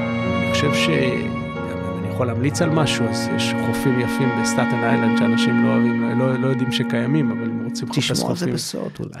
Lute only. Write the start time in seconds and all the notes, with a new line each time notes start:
Already playing: A#2
0.22 F#2
0.64 D#2 A#3 C#4 A#4
1.55 F2 A#3 C#4 A#4
2.02 G#2
2.50 A#2
2.57 A#3
2.64 C#4
2.71 F4
2.78 C#5